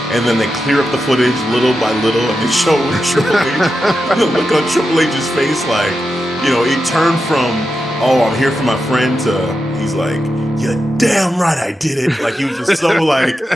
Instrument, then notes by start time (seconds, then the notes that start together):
overdriven electric guitar
Already playing: D2 A2 D3
0.23 D2 A2 D3
0.48 D2 A2 D3
0.74 D2 A2 D3
1.24 D2 A2 D3
1.50 D2 A2 D3
1.76 D2 A2 D3
2.27 D2 A2 D3
2.53 F2 C3 F3
2.78 F2 C3 F3
3.29 F2 C3 F3
3.54 F2 C3 F3
3.81 F2 C3 F3
4.33 F2 C3 F3
4.57 F2 C3 F3
4.83 F2 C3 F3
5.35 F2 C3 F3
5.60 F2 C3 F3
5.86 F2 C3 F3
6.38 F2 C3 F3
6.63 F2 C3 F3
6.88 D2 A2 D3 A3 C4
6.92 F4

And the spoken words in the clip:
And then they clear up the footage little by little and they show Triple H, the look on Triple H's face, like, you know, it turned from, oh, I'm here for my friend to, he's like, you're damn right I did it. Like he was just so like